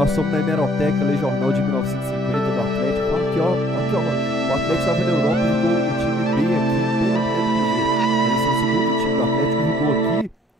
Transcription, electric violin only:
0.08 0.55 F#5 loud
0.54 1.43 G5 loud
1.42 1.85 F#5 medium
1.86 3.18 E5 loud
3.16 3.63 D5 medium
3.62 5.39 E5 loud
5.37 6.28 G5 loud
6.26 6.34 A5 medium
6.32 6.41 B5 medium
6.40 7.17 A5 loud
7.16 9.84 B5 loud

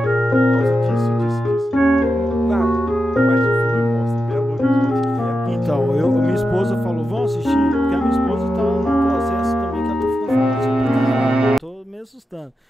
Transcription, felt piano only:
0.04 0.24 G#4 medium
0.32 0.52 C4 medium
0.60 0.81 G#4 medium
0.89 1.29 A#3 medium
1.45 1.65 G#4 medium
1.73 1.94 C#4 medium
2.02 2.22 A#4 medium
2.30 2.71 A#3 medium
2.87 3.08 G#4 medium
3.16 3.36 C4 medium
3.44 3.64 G#4 medium
3.73 4.14 A#3 medium
4.31 4.51 G#4 medium
4.59 4.80 C4 medium
4.89 5.09 G#4 soft
5.17 5.58 A#3 medium
5.75 5.95 G#4 medium
6.04 6.24 C4 medium
6.32 6.52 G#4 medium
6.60 7.00 A#3 medium
7.16 7.37 G#4 medium
7.45 7.65 C#4 medium
7.73 7.93 A#4 medium
8.01 8.42 A#3 medium
8.58 8.79 G#4 medium
8.86 9.07 C#4 medium
9.15 9.35 A#4 medium
9.43 9.84 A#3 medium
10.00 10.21 G#4 medium
10.28 10.49 C4 medium
10.57 10.77 G#4 soft
10.85 11.26 A#3 medium
11.42 11.58 G#4 medium

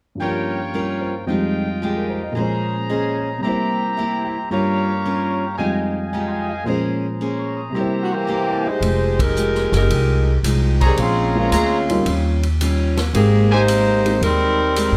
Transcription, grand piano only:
0.15 1.25 G2 soft
0.15 1.26 F3 soft
0.21 1.28 A#3 soft
0.21 1.30 C#4 soft
0.26 1.31 G4 soft
0.75 1.17 A#4 soft
1.01 1.39 C5 soft
1.26 2.35 F2 soft
1.26 2.33 F3 soft
1.26 2.36 G#3 soft
1.26 2.37 D#4 soft
1.31 2.37 G3 medium
1.82 2.08 G#4 soft
1.96 2.19 A#4 soft
2.10 2.26 C5 soft
2.23 2.42 D#5 soft
2.32 3.41 A#2 medium
2.32 3.43 F3 soft
2.37 3.44 G#3 soft
2.37 3.45 C#4 soft
2.42 3.47 C5 medium
2.90 3.32 D#5 soft
3.17 3.54 C#5 soft
3.38 4.48 C3 soft
3.38 4.49 G3 soft
3.43 4.50 A#3 soft
3.43 4.53 E4 soft
3.49 4.54 C5 medium
3.97 4.39 E5 soft
4.24 4.62 G5 soft
4.50 5.58 G2 soft
4.50 5.58 G3 soft
4.50 5.59 A#3 soft
4.50 5.59 F4 soft
4.50 5.59 C#5 medium
5.58 6.66 F2 soft
5.58 6.64 F3 soft
5.58 6.67 G3 soft
5.58 6.66 G#3 soft
5.58 6.67 D#5 medium
6.13 6.47 G#5 soft
6.32 6.59 G5 soft
6.49 6.77 F5 soft
6.64 7.73 A#2 soft
6.64 7.74 F3 soft
6.64 7.75 G#3 soft
6.64 7.75 C#4 soft
6.69 7.76 C5 soft
7.70 8.80 C3 soft
7.70 8.81 G3 soft
7.75 8.83 A#3 soft
7.75 8.84 E4 soft
7.81 8.85 C5 medium
8.29 8.63 A#5 soft
8.47 8.75 G5 soft
8.64 8.92 E5 soft
11.35 11.50 G#3 medium
11.35 11.50 A#3 medium
11.35 11.51 C4 medium
11.35 11.51 C#4 medium
11.35 11.51 F4 medium
11.89 12.04 G3 medium
11.89 12.04 A#3 medium
11.89 12.05 C#4 medium
11.89 12.05 D#4 medium
11.89 12.05 F4 medium
13.13 13.47 G#3 medium
13.13 13.47 A#3 soft
13.13 13.47 C4 soft
13.13 13.47 D#4 soft
13.13 13.47 G4 medium
14.05 14.20 G#3 medium
14.05 14.20 A#3 medium
14.05 14.20 C4 medium
14.05 14.21 D#4 medium
14.05 14.20 G4 medium

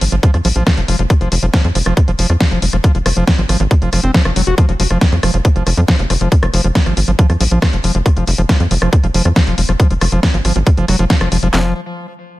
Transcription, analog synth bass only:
0.01 0.09 G#1 loud
0.12 0.19 G#1 loud
0.34 0.41 F2 medium
0.45 0.52 A#1 loud
0.56 0.63 A#1 medium
0.77 0.85 F1 medium
0.88 0.96 F1 loud
0.99 1.06 F1 medium
1.21 1.28 F1 medium
1.32 1.39 F1 loud
1.43 1.50 F1 medium
1.64 1.72 F2 medium
1.75 1.83 F1 loud
1.86 1.93 F1 medium
2.08 2.15 F1 medium
2.19 2.26 F1 loud
2.30 2.37 F2 medium
2.51 2.59 F1 medium
2.62 2.69 F1 loud
2.73 2.80 F1 medium
2.95 3.02 F1 medium
3.06 3.13 F1 loud
3.17 3.24 F1 medium
3.38 3.46 G#1 medium
3.49 3.56 G#1 medium
3.60 3.67 G#1 medium
3.82 3.89 F1 medium
3.93 4.00 F1 loud
4.04 4.11 F1 medium
4.25 4.32 F1 medium
4.36 4.43 F1 medium
4.47 4.54 F1 medium
4.69 4.76 F1 medium
4.80 4.87 F1 loud
4.90 4.98 F1 medium
5.12 5.19 F2 medium
5.23 5.30 F1 loud
5.34 5.41 F1 medium
5.56 5.63 F1 medium
5.67 5.74 F1 loud
5.77 5.85 F2 medium
5.99 6.06 F1 medium
6.10 6.17 F1 loud
6.21 6.28 F1 medium
6.43 6.50 F1 medium
6.54 6.61 F1 loud
6.64 6.72 F1 medium
6.86 6.93 G#1 medium
6.97 7.04 G#1 loud
7.08 7.15 G#1 medium
7.30 7.37 F2 medium
7.41 7.48 A#1 loud
7.51 7.59 A#1 medium
7.73 7.80 F1 medium
7.84 7.91 F1 loud
7.95 8.02 F1 medium
8.17 8.24 F1 medium
8.27 8.35 F1 loud
8.38 8.46 F1 medium
8.60 8.67 F2 medium
8.71 8.78 F1 loud
8.82 8.89 F1 medium
9.04 9.11 F1 medium
9.14 9.22 F1 loud
9.25 9.33 F2 medium
9.47 9.54 F1 medium
9.58 9.65 F1 loud
9.69 9.76 F1 medium
9.91 9.98 F1 medium
10.01 10.09 F1 loud
10.12 10.19 F1 loud
10.34 10.41 G#1 medium
10.45 10.52 G#1 loud
10.56 10.63 G#1 medium
10.77 10.85 F#1 medium
10.88 10.96 F1 loud
10.99 11.06 F1 medium
11.21 11.28 F1 medium
11.32 11.39 F1 loud
11.43 11.50 F1 medium
11.54 11.74 F1 loud

